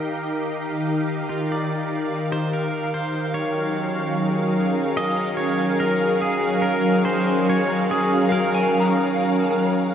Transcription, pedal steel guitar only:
1.29 1.49 F4 medium
1.52 2.28 D5 medium
2.32 2.52 C5 medium
2.53 2.94 A#4 medium
2.94 3.34 C5 medium
3.34 4.97 C#5 medium
4.97 5.37 D#5 loud
5.37 5.80 C#5 medium
5.80 6.22 A#4 loud
6.22 6.64 G#4 medium
6.62 7.04 A#4 medium
7.05 7.47 C5 medium
7.50 7.90 C#5 medium
7.91 8.32 G#4 medium
8.32 9.11 A#4 medium

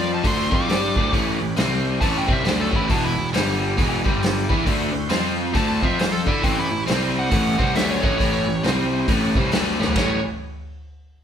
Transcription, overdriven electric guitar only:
0.00 0.23 F3 loud
0.00 0.23 C4 medium
0.00 0.24 F4 loud
0.23 0.50 D3 medium
0.23 0.51 A3 medium
0.23 0.51 D4 medium
0.51 0.67 F3 medium
0.51 0.68 C4 medium
0.51 0.68 F4 medium
0.68 0.95 G3 medium
0.68 0.95 D4 loud
0.68 0.96 G4 loud
0.96 1.12 D3 medium
0.96 1.12 A3 medium
0.96 1.13 D4 medium
1.12 1.39 A2 medium
1.12 1.40 E3 medium
1.12 1.40 A3 loud
1.40 1.54 A2 medium
1.40 1.54 E3 medium
1.57 2.01 C3 medium
1.57 2.01 G3 medium
1.57 2.01 C4 loud
2.01 2.28 A2 medium
2.01 2.28 E3 loud
2.01 2.28 A3 loud
2.28 2.44 C3 medium
2.28 2.44 G3 medium
2.28 2.45 C4 medium
2.45 2.70 D3 medium
2.45 2.70 A3 medium
2.45 2.71 D4 medium
2.70 2.87 A2 medium
2.70 2.87 E3 medium
2.70 2.88 A3 medium
2.87 3.15 E2 medium
2.87 3.15 B2 medium
2.87 3.16 E3 loud
3.16 3.30 E2 medium
3.16 3.30 B2 medium
3.34 3.77 G2 medium
3.34 3.78 D3 medium
3.34 3.78 G3 loud
3.78 4.04 E2 medium
3.78 4.04 B2 medium
3.78 4.05 E3 loud
4.04 4.48 G2 medium
4.04 4.48 D3 medium
4.04 4.49 G3 medium
4.49 4.65 E3 medium
4.49 4.66 B3 medium
4.49 4.66 E4 medium
4.66 4.92 D3 loud
4.66 4.92 A3 loud
4.66 4.93 D4 loud
4.93 5.07 D3 medium
4.93 5.07 A3 medium
5.10 5.53 F3 medium
5.10 5.53 C4 medium
5.10 5.54 F4 medium
5.54 5.81 D3 medium
5.54 5.81 A3 loud
5.54 5.82 D4 loud
5.82 6.26 F3 medium
5.82 6.25 C4 medium
5.82 6.26 F4 loud
6.26 6.41 D4 medium
6.26 6.42 A4 medium
6.26 6.43 D5 medium
6.41 6.69 A2 medium
6.41 6.69 E3 loud
6.41 6.69 A3 loud
6.70 6.84 A2 medium
6.70 6.84 E3 medium
6.86 7.30 C3 medium
6.86 7.31 G3 loud
6.86 7.31 C4 loud
7.31 7.58 A2 loud
7.31 7.58 E3 loud
7.31 7.58 A3 loud
7.58 7.75 C3 medium
7.58 7.75 G3 loud
7.58 7.75 C4 loud
7.76 8.01 D3 loud
7.76 8.01 A3 medium
7.76 8.02 D4 loud
8.01 8.17 A2 medium
8.01 8.17 E3 medium
8.01 8.18 A3 loud
8.18 8.46 A2 medium
8.18 8.45 E3 medium
8.18 8.46 A3 loud
8.47 8.60 A2 medium
8.47 8.60 E3 medium
8.64 9.07 C3 medium
8.64 9.07 G3 medium
8.64 9.08 C4 loud
9.07 9.34 A2 medium
9.07 9.35 E3 medium
9.07 9.35 A3 medium
9.36 9.51 C3 medium
9.36 9.52 G3 medium
9.36 9.52 C4 medium
9.52 9.78 D3 medium
9.52 9.78 A3 medium
9.52 9.79 D4 loud
9.79 9.95 A2 medium
9.79 9.95 E3 medium
9.79 9.96 A3 medium
9.96 10.18 A2 medium
9.96 10.19 E3 loud
9.96 10.19 A3 loud

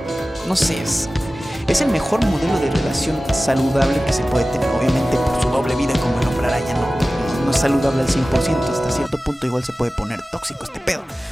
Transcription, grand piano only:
0.00 0.08 E4 medium
0.00 1.68 C#5 medium
0.06 1.64 E4 medium
0.06 1.63 B4 medium
0.60 2.17 A2 soft
0.60 2.17 E3 soft
0.60 2.18 C#4 soft
1.68 1.75 E4 medium
1.68 1.75 C#5 medium
1.73 1.81 D#5 medium
1.82 2.19 E4 medium
1.82 2.19 C#5 medium
2.22 3.28 C#3 soft
2.22 4.05 D#3 medium
2.22 3.28 E3 soft
2.22 2.29 G#4 medium
2.22 2.28 E5 medium
2.48 3.25 A4 medium
2.48 3.31 F#5 medium
3.29 3.53 C#3 soft
3.29 3.53 E3 soft
3.29 3.54 G#3 soft
3.29 3.79 G#4 medium
3.29 3.79 E5 medium
3.81 4.07 E4 medium
3.81 4.09 C#5 medium
4.08 4.34 F#4 medium
4.08 4.33 D#5 medium
4.35 4.42 B4 medium
4.35 4.41 E5 medium
4.62 5.13 E4 medium
4.62 5.17 C#5 medium
4.89 6.19 B2 soft
4.89 6.19 E3 soft
4.89 6.19 F#3 medium
5.15 5.93 D#4 medium
5.15 5.94 B4 medium
5.95 6.46 E4 medium
5.95 6.50 B4 medium
6.22 6.98 E2 medium
6.22 6.99 B2 medium
6.22 6.99 G#3 medium
6.47 6.74 G#4 medium
6.47 6.73 E5 medium
6.74 7.26 A4 medium
6.74 7.25 F#5 medium
7.28 7.53 E2 soft
7.28 7.53 B2 soft
7.28 7.53 G#3 soft
7.54 8.06 G#4 medium
7.54 8.04 E5 medium
8.34 8.71 B2 soft
8.34 8.71 E3 soft
8.34 8.71 F#3 medium
8.34 9.06 B4 medium
8.34 9.06 E5 loud

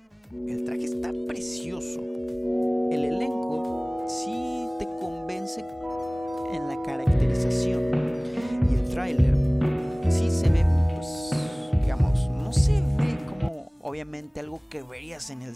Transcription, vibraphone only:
0.31 1.62 B3 medium
0.31 1.63 F#4 medium
0.31 1.63 A#4 medium
0.31 1.63 C#5 medium
0.31 1.64 D#5 medium
2.43 3.44 B3 medium
2.43 3.45 F#4 medium
2.43 3.45 A#4 medium
2.43 2.86 C#5 medium
2.43 2.52 F5 medium
2.52 2.89 F#5 medium
3.13 3.27 C#5 medium
3.13 3.27 A#5 medium
3.29 3.54 C#6 medium
3.57 3.71 F#5 medium
3.57 3.96 D#6 medium
3.70 5.01 E4 medium
3.70 5.01 B4 medium
3.70 5.01 D#5 medium
3.70 5.02 F#5 medium
3.70 5.02 G#5 medium
5.81 6.83 E4 medium
5.81 6.83 B4 medium
5.81 6.83 D#5 medium
5.81 6.84 F#5 medium
5.81 6.84 B5 medium
7.07 8.38 B3 medium
7.07 8.39 F#4 medium
7.07 8.39 A#4 medium
7.07 8.40 C#5 medium
7.07 8.40 D#5 medium
10.03 10.39 B3 medium
10.03 10.39 F#4 medium
10.03 10.39 A#4 medium
10.03 10.40 C#5 medium
10.03 10.40 D#5 medium
10.45 11.77 D#4 medium
10.45 11.77 B4 medium
10.45 11.77 D#5 medium
10.45 11.78 F#5 medium
10.45 11.78 G#5 medium
13.40 13.48 E4 medium
13.40 13.48 B4 medium
13.40 13.48 D#5 medium
13.40 13.48 F#5 medium
13.40 13.48 G#5 loud

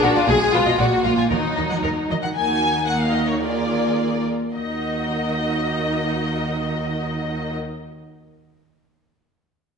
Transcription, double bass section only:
0.04 0.09 A#1 medium
0.28 0.33 B1 medium
0.54 0.59 B1 medium
0.79 0.84 A#1 medium
1.04 1.10 A#1 soft
1.30 1.36 D#2 medium
1.57 1.62 D#2 soft
1.84 1.89 D#2 medium
2.11 2.16 D#2 soft
2.37 4.27 D#2 soft
4.54 7.56 D#2 soft

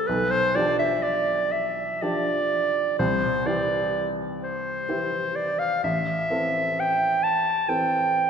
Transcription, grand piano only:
0.09 0.55 B1 medium
0.55 1.97 F3 soft
0.55 1.97 D4 soft
0.55 1.97 G4 soft
2.02 2.94 F3 soft
2.02 2.94 D4 soft
2.02 2.95 G4 medium
2.99 3.45 C2 medium
3.45 4.84 E3 soft
3.45 4.84 E4 soft
3.45 4.85 G4 medium
4.89 5.79 E3 soft
4.89 5.79 E4 medium
4.89 5.79 G4 medium
5.84 6.29 A1 medium
6.30 7.64 E3 soft
6.30 7.65 C4 soft
6.30 7.65 A4 soft
7.68 8.30 E3 soft
7.68 8.30 C4 soft
7.68 8.30 A4 soft

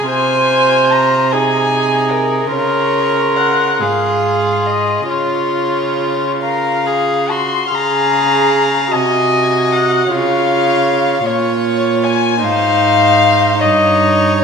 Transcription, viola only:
0.10 1.34 C5 medium
1.32 2.53 G#4 medium
2.53 3.82 A#4 medium
3.80 5.10 G#4 soft
5.11 7.05 F4 soft
7.72 8.89 G#4 medium
8.93 10.11 F#4 soft
10.10 11.26 F4 medium
11.26 12.41 F4 soft
12.44 13.58 D#4 medium
13.60 14.44 D#4 medium

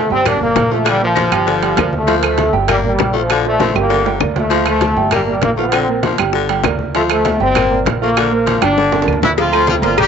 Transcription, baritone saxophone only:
0.25 0.50 A#3 medium
0.70 0.78 A3 medium
0.84 1.01 D3 loud
1.15 1.32 F3 medium
1.46 1.81 D3 medium
2.07 2.42 F3 medium
2.68 2.92 A#3 medium
3.13 3.21 A3 medium
3.30 3.46 D3 medium
3.60 3.76 F3 medium
3.89 4.25 D3 medium
4.50 4.85 F3 medium
5.12 5.36 A#3 medium
5.57 5.65 A3 medium
5.72 5.88 D3 medium
6.05 6.20 F3 medium
6.34 6.69 D3 medium
6.95 7.30 F3 medium
7.56 7.80 A#3 medium
8.02 8.10 A3 medium
8.17 8.32 D3 medium
8.46 8.62 F3 medium
8.78 9.12 D3 medium
9.53 9.77 F3 medium
9.99 10.08 G3 medium

